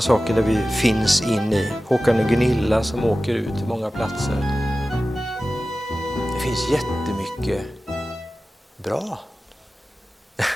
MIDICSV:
0, 0, Header, 1, 5, 480
1, 0, Start_track
1, 0, Key_signature, 1, "minor"
1, 0, Tempo, 487805
1, 45, Time_signature, 4, 2, 24, 8
1, 5805, Tempo, 495050
1, 9584, End_track
2, 0, Start_track
2, 0, Title_t, "Bandoneon"
2, 0, Program_c, 0, 23
2, 51, Note_on_c, 0, 76, 53
2, 498, Note_off_c, 0, 76, 0
2, 540, Note_on_c, 0, 79, 59
2, 1031, Note_off_c, 0, 79, 0
2, 1032, Note_on_c, 0, 78, 59
2, 1100, Note_off_c, 0, 78, 0
2, 1206, Note_on_c, 0, 76, 62
2, 1348, Note_on_c, 0, 79, 63
2, 1353, Note_off_c, 0, 76, 0
2, 1417, Note_off_c, 0, 79, 0
2, 1518, Note_on_c, 0, 81, 70
2, 1654, Note_off_c, 0, 81, 0
2, 1672, Note_on_c, 0, 76, 56
2, 1739, Note_off_c, 0, 76, 0
2, 1882, Note_on_c, 0, 79, 58
2, 2544, Note_off_c, 0, 79, 0
2, 3887, Note_on_c, 0, 77, 58
2, 4331, Note_off_c, 0, 77, 0
2, 4345, Note_on_c, 0, 80, 65
2, 4798, Note_off_c, 0, 80, 0
2, 4818, Note_on_c, 0, 78, 58
2, 4895, Note_off_c, 0, 78, 0
2, 5069, Note_on_c, 0, 78, 71
2, 5298, Note_off_c, 0, 78, 0
2, 5303, Note_on_c, 0, 83, 73
2, 7196, Note_off_c, 0, 83, 0
2, 7721, Note_on_c, 0, 88, 54
2, 7947, Note_off_c, 0, 88, 0
2, 9584, End_track
3, 0, Start_track
3, 0, Title_t, "Violin section"
3, 0, Program_c, 1, 48
3, 49, Note_on_c, 1, 64, 46
3, 497, Note_off_c, 1, 64, 0
3, 544, Note_on_c, 1, 67, 52
3, 985, Note_off_c, 1, 67, 0
3, 1033, Note_on_c, 1, 66, 49
3, 1100, Note_off_c, 1, 66, 0
3, 1187, Note_on_c, 1, 64, 54
3, 1328, Note_off_c, 1, 64, 0
3, 1362, Note_on_c, 1, 67, 53
3, 1427, Note_off_c, 1, 67, 0
3, 1511, Note_on_c, 1, 69, 54
3, 1650, Note_off_c, 1, 69, 0
3, 1668, Note_on_c, 1, 64, 52
3, 1736, Note_off_c, 1, 64, 0
3, 1861, Note_on_c, 1, 67, 54
3, 2534, Note_off_c, 1, 67, 0
3, 3868, Note_on_c, 1, 65, 54
3, 4321, Note_off_c, 1, 65, 0
3, 4352, Note_on_c, 1, 68, 54
3, 4803, Note_off_c, 1, 68, 0
3, 4837, Note_on_c, 1, 66, 59
3, 4910, Note_off_c, 1, 66, 0
3, 5077, Note_on_c, 1, 66, 55
3, 5303, Note_off_c, 1, 66, 0
3, 5315, Note_on_c, 1, 71, 62
3, 7202, Note_off_c, 1, 71, 0
3, 7730, Note_on_c, 1, 76, 57
3, 7952, Note_off_c, 1, 76, 0
3, 9584, End_track
4, 0, Start_track
4, 0, Title_t, "Grand piano"
4, 0, Program_c, 2, 0
4, 45, Note_on_c, 2, 52, 41
4, 46, Note_on_c, 2, 55, 31
4, 51, Note_on_c, 2, 59, 33
4, 53, Note_on_c, 2, 40, 43
4, 53, Note_on_c, 2, 67, 35
4, 249, Note_off_c, 2, 55, 0
4, 252, Note_off_c, 2, 52, 0
4, 252, Note_off_c, 2, 59, 0
4, 253, Note_off_c, 2, 40, 0
4, 253, Note_off_c, 2, 67, 0
4, 272, Note_on_c, 2, 52, 50
4, 279, Note_on_c, 2, 55, 50
4, 288, Note_on_c, 2, 47, 62
4, 289, Note_on_c, 2, 35, 64
4, 297, Note_on_c, 2, 59, 50
4, 310, Note_on_c, 2, 67, 55
4, 967, Note_off_c, 2, 52, 0
4, 971, Note_off_c, 2, 55, 0
4, 975, Note_off_c, 2, 35, 0
4, 975, Note_off_c, 2, 47, 0
4, 979, Note_off_c, 2, 59, 0
4, 986, Note_off_c, 2, 67, 0
4, 1022, Note_on_c, 2, 42, 60
4, 1022, Note_on_c, 2, 66, 56
4, 1024, Note_on_c, 2, 50, 52
4, 1024, Note_on_c, 2, 54, 64
4, 1025, Note_on_c, 2, 57, 52
4, 1219, Note_off_c, 2, 42, 0
4, 1219, Note_off_c, 2, 66, 0
4, 1220, Note_off_c, 2, 50, 0
4, 1220, Note_off_c, 2, 54, 0
4, 1220, Note_off_c, 2, 57, 0
4, 1497, Note_on_c, 2, 42, 42
4, 1497, Note_on_c, 2, 50, 36
4, 1497, Note_on_c, 2, 54, 44
4, 1500, Note_on_c, 2, 57, 32
4, 1501, Note_on_c, 2, 66, 37
4, 1695, Note_off_c, 2, 42, 0
4, 1695, Note_off_c, 2, 50, 0
4, 1697, Note_off_c, 2, 54, 0
4, 1697, Note_off_c, 2, 57, 0
4, 1697, Note_off_c, 2, 66, 0
4, 1967, Note_on_c, 2, 50, 40
4, 1968, Note_on_c, 2, 55, 35
4, 1969, Note_on_c, 2, 43, 41
4, 1970, Note_on_c, 2, 31, 42
4, 1973, Note_on_c, 2, 59, 34
4, 1979, Note_on_c, 2, 67, 42
4, 2166, Note_off_c, 2, 50, 0
4, 2170, Note_off_c, 2, 55, 0
4, 2171, Note_off_c, 2, 31, 0
4, 2171, Note_off_c, 2, 43, 0
4, 2173, Note_off_c, 2, 59, 0
4, 2176, Note_off_c, 2, 67, 0
4, 2181, Note_on_c, 2, 50, 69
4, 2199, Note_on_c, 2, 38, 64
4, 2202, Note_on_c, 2, 55, 47
4, 2209, Note_on_c, 2, 59, 53
4, 2223, Note_on_c, 2, 67, 65
4, 2886, Note_off_c, 2, 38, 0
4, 2886, Note_off_c, 2, 50, 0
4, 2887, Note_off_c, 2, 55, 0
4, 2891, Note_off_c, 2, 59, 0
4, 2898, Note_off_c, 2, 67, 0
4, 2918, Note_on_c, 2, 52, 57
4, 2922, Note_on_c, 2, 55, 52
4, 2922, Note_on_c, 2, 67, 64
4, 2926, Note_on_c, 2, 59, 49
4, 2927, Note_on_c, 2, 31, 67
4, 2928, Note_on_c, 2, 43, 67
4, 3123, Note_off_c, 2, 52, 0
4, 3125, Note_off_c, 2, 55, 0
4, 3125, Note_off_c, 2, 67, 0
4, 3127, Note_off_c, 2, 59, 0
4, 3128, Note_off_c, 2, 31, 0
4, 3128, Note_off_c, 2, 43, 0
4, 3399, Note_on_c, 2, 52, 39
4, 3404, Note_on_c, 2, 59, 31
4, 3406, Note_on_c, 2, 31, 42
4, 3408, Note_on_c, 2, 55, 37
4, 3411, Note_on_c, 2, 67, 44
4, 3412, Note_on_c, 2, 43, 43
4, 3602, Note_off_c, 2, 52, 0
4, 3605, Note_off_c, 2, 31, 0
4, 3605, Note_off_c, 2, 59, 0
4, 3606, Note_off_c, 2, 55, 0
4, 3608, Note_off_c, 2, 43, 0
4, 3608, Note_off_c, 2, 67, 0
4, 3876, Note_on_c, 2, 49, 39
4, 3879, Note_on_c, 2, 42, 46
4, 3879, Note_on_c, 2, 58, 37
4, 3879, Note_on_c, 2, 66, 39
4, 3880, Note_on_c, 2, 54, 43
4, 4081, Note_off_c, 2, 49, 0
4, 4082, Note_off_c, 2, 42, 0
4, 4082, Note_off_c, 2, 58, 0
4, 4082, Note_off_c, 2, 66, 0
4, 4083, Note_off_c, 2, 54, 0
4, 4103, Note_on_c, 2, 49, 59
4, 4117, Note_off_c, 2, 49, 0
4, 4118, Note_on_c, 2, 54, 51
4, 4124, Note_on_c, 2, 37, 75
4, 4126, Note_on_c, 2, 49, 70
4, 4131, Note_on_c, 2, 58, 57
4, 4143, Note_on_c, 2, 66, 62
4, 4804, Note_off_c, 2, 54, 0
4, 4806, Note_off_c, 2, 37, 0
4, 4808, Note_off_c, 2, 49, 0
4, 4810, Note_off_c, 2, 58, 0
4, 4816, Note_off_c, 2, 66, 0
4, 4837, Note_on_c, 2, 54, 52
4, 4841, Note_on_c, 2, 51, 62
4, 4843, Note_on_c, 2, 35, 69
4, 4845, Note_on_c, 2, 47, 70
4, 4845, Note_on_c, 2, 59, 52
4, 4848, Note_on_c, 2, 66, 58
4, 5040, Note_off_c, 2, 54, 0
4, 5042, Note_off_c, 2, 51, 0
4, 5044, Note_off_c, 2, 35, 0
4, 5044, Note_off_c, 2, 59, 0
4, 5045, Note_off_c, 2, 47, 0
4, 5046, Note_off_c, 2, 66, 0
4, 5322, Note_on_c, 2, 30, 46
4, 5323, Note_on_c, 2, 51, 35
4, 5324, Note_on_c, 2, 42, 44
4, 5324, Note_on_c, 2, 54, 35
4, 5328, Note_on_c, 2, 59, 32
4, 5331, Note_on_c, 2, 66, 42
4, 5524, Note_off_c, 2, 30, 0
4, 5525, Note_off_c, 2, 42, 0
4, 5525, Note_off_c, 2, 51, 0
4, 5525, Note_off_c, 2, 54, 0
4, 5527, Note_off_c, 2, 59, 0
4, 5529, Note_off_c, 2, 66, 0
4, 5805, Note_on_c, 2, 55, 35
4, 5806, Note_on_c, 2, 52, 43
4, 5811, Note_on_c, 2, 40, 46
4, 5811, Note_on_c, 2, 59, 35
4, 5813, Note_on_c, 2, 67, 39
4, 6004, Note_off_c, 2, 55, 0
4, 6006, Note_off_c, 2, 52, 0
4, 6007, Note_off_c, 2, 40, 0
4, 6007, Note_off_c, 2, 59, 0
4, 6008, Note_off_c, 2, 67, 0
4, 6029, Note_on_c, 2, 52, 54
4, 6052, Note_on_c, 2, 47, 61
4, 6052, Note_on_c, 2, 55, 57
4, 6055, Note_on_c, 2, 35, 66
4, 6059, Note_on_c, 2, 59, 47
4, 6073, Note_on_c, 2, 67, 62
4, 6717, Note_off_c, 2, 52, 0
4, 6728, Note_off_c, 2, 47, 0
4, 6728, Note_off_c, 2, 55, 0
4, 6730, Note_off_c, 2, 35, 0
4, 6732, Note_off_c, 2, 59, 0
4, 6739, Note_off_c, 2, 67, 0
4, 6761, Note_on_c, 2, 52, 66
4, 6762, Note_on_c, 2, 40, 71
4, 6764, Note_on_c, 2, 55, 50
4, 6764, Note_on_c, 2, 67, 63
4, 6766, Note_on_c, 2, 59, 51
4, 6963, Note_off_c, 2, 40, 0
4, 6964, Note_off_c, 2, 55, 0
4, 6965, Note_off_c, 2, 59, 0
4, 6965, Note_off_c, 2, 67, 0
4, 6966, Note_off_c, 2, 52, 0
4, 7236, Note_on_c, 2, 51, 33
4, 7236, Note_on_c, 2, 59, 30
4, 7237, Note_on_c, 2, 47, 46
4, 7237, Note_on_c, 2, 57, 33
4, 7239, Note_on_c, 2, 35, 42
4, 7240, Note_on_c, 2, 66, 39
4, 7444, Note_off_c, 2, 47, 0
4, 7444, Note_off_c, 2, 51, 0
4, 7444, Note_off_c, 2, 57, 0
4, 7444, Note_off_c, 2, 59, 0
4, 7445, Note_off_c, 2, 35, 0
4, 7446, Note_off_c, 2, 66, 0
4, 7721, Note_on_c, 2, 40, 40
4, 7724, Note_on_c, 2, 64, 37
4, 7727, Note_on_c, 2, 67, 44
4, 7728, Note_on_c, 2, 59, 37
4, 7924, Note_off_c, 2, 40, 0
4, 7926, Note_off_c, 2, 64, 0
4, 7928, Note_off_c, 2, 59, 0
4, 7928, Note_off_c, 2, 67, 0
4, 9584, End_track
5, 0, Start_track
5, 0, Title_t, "Double bass"
5, 0, Program_c, 3, 43
5, 44, Note_on_c, 3, 40, 41
5, 249, Note_off_c, 3, 40, 0
5, 290, Note_on_c, 3, 35, 66
5, 976, Note_off_c, 3, 35, 0
5, 1005, Note_on_c, 3, 30, 67
5, 1210, Note_off_c, 3, 30, 0
5, 1486, Note_on_c, 3, 30, 39
5, 1690, Note_off_c, 3, 30, 0
5, 1970, Note_on_c, 3, 31, 44
5, 2171, Note_off_c, 3, 31, 0
5, 2214, Note_on_c, 3, 38, 66
5, 2894, Note_off_c, 3, 38, 0
5, 2927, Note_on_c, 3, 31, 72
5, 3128, Note_off_c, 3, 31, 0
5, 3420, Note_on_c, 3, 31, 47
5, 3612, Note_off_c, 3, 31, 0
5, 3888, Note_on_c, 3, 30, 40
5, 4087, Note_off_c, 3, 30, 0
5, 4125, Note_on_c, 3, 37, 76
5, 4807, Note_off_c, 3, 37, 0
5, 4846, Note_on_c, 3, 35, 66
5, 5045, Note_off_c, 3, 35, 0
5, 5323, Note_on_c, 3, 30, 44
5, 5524, Note_off_c, 3, 30, 0
5, 5805, Note_on_c, 3, 40, 46
5, 6004, Note_off_c, 3, 40, 0
5, 6034, Note_on_c, 3, 35, 71
5, 6719, Note_off_c, 3, 35, 0
5, 6758, Note_on_c, 3, 40, 66
5, 6961, Note_off_c, 3, 40, 0
5, 7236, Note_on_c, 3, 35, 46
5, 7444, Note_off_c, 3, 35, 0
5, 7732, Note_on_c, 3, 40, 37
5, 7930, Note_off_c, 3, 40, 0
5, 9584, End_track
0, 0, End_of_file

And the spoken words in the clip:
saker där vi finns in i. Håkan och Gunilla som åker ut till många platser. Det finns jättemycket bra.